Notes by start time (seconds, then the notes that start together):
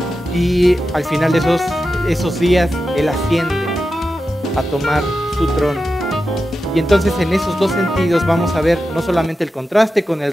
Already playing: A#1 A#3
0.00 G4
0.10 snare
0.25 G#2 G3 A#3 C4 F4, kick, crash
0.36 C2
0.45 G#1
0.52 G1, kick
0.62 C#2 A#3, kick, hi-hat pedal, ride
0.77 G#3 A#3 C4 D#4 G4, ride
0.88 D#2, kick, ride
1.03 D#4, muted upright bass stroke
1.14 C2, kick, hi-hat pedal, ride
1.30 F#3 A#3 C#4 D#4 F4 G#4, ride
1.41 D#2 F#4, kick, ride
1.59 F#4
1.67 F2 D#4, kick, hi-hat pedal, ride
1.76 D#2
1.83 C#2 F4, ride
1.93 G#1, kick, ride
2.11 C4
2.19 A#1 F#3 A#3 C4 D#4 F4, kick, hi-hat pedal, ride
2.35 snare, ride
2.44 C#2 G#3 A#3 C#4 D#4 F4, kick, ride
2.70 D#2 G#3 A#3 C#4 D#4 F4, kick, hi-hat pedal, ride
2.87 C4
2.97 F2, kick, ride
3.12 G#3 A#3 C#4 D#4 G4, kick, crash
3.23 G#2, hi-hat pedal
3.38 F4, muted upright bass stroke
3.49 G2 G4, kick, ride
3.65 A3 A#3 C#4 F4 G4
3.75 F2 D#4, kick, hi-hat pedal, ride
3.91 E4, ride
4.02 E2, kick, ride
4.19 C4
4.27 G2, hi-hat pedal
4.43 G#3 C4 D#4 F4 G4, snare
4.53 F2, kick, crash
4.80 D#2 A#4, kick, hi-hat pedal, ride
4.95 G#3 C4 D#4 F4 G4, kick, crash
5.01 G#4
5.06 A#1
5.32 C2 G#4, kick, hi-hat pedal, ride
5.47 A3 C#4 D#4 F4 F#4, snare, ride
5.58 D#2 A4, kick, ride
5.76 F#4
5.85 C#2, kick, hi-hat pedal, ride
5.99 A3 C4 D#4 F4 F#4 G#4, muted upright bass stroke, ride
6.11 G#1 D#4, kick, ride
6.26 A3 C4 D#4 F#4 G#4
6.37 A1, kick, hi-hat pedal, ride
6.52 snare, ride
6.63 C#2 B3 C#4 D#4 E4 G#4, kick, ride
6.89 D#2 A#3, snare, hi-hat pedal, ride
7.05 B3 C#4 D#4 E4 B4, kick, crash
7.16 E2
7.32 D#4
7.42 F#2, kick, hi-hat pedal, ride
7.51 snare
7.58 snare, ride
7.62 E4
7.68 A#2 A#3 C4 C#4 F4 G#4, kick, ride
7.87 D#4
7.95 G#2 C#4, hi-hat pedal, high tom
8.11 F4, muted upright bass stroke
8.21 G2, mid tom
8.35 A#3 C#4 D#4 F4 G4, floor tom
8.46 F2, snare, hi-hat pedal
8.62 muted upright bass stroke, kick, crash
8.72 D#2 A#3 C4 F4 G4
8.90 A#3
8.98 D2, kick, hi-hat pedal, ride
9.14 A#3 C4 D4 F4 G4, ride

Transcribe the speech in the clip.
y al final de esos, esos días Él asciende a tomar su trono. Y entonces en esos dos sentidos vamos a ver no solamente el contraste con el